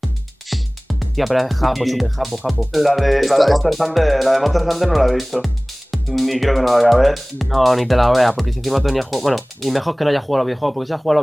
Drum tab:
HH |xxxxxxxxxxxxxxxx|xxoxxxoxxxoxxxox|xxoxxxoxxxoxxxox|xxoxxxoxxxoxxxox|
BD |o---o--oo---o---|o---o---o---o---|o---o--oo---o---|o---o---o---o---|

HH |xxoxxxoxxxoxxxox|
BD |o---o--o--------|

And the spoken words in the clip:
Hostia, pero es japo, Y- super japo, japo. La de, la, de Monster Hunter, la de Monster Hunter no la he visto. Ni creo que no la voy a ver. No, ni te la veas, porque si encima tú ni has jugado. Bueno, y mejor que no hayas jugado a los videojuegos, porque si has jugado a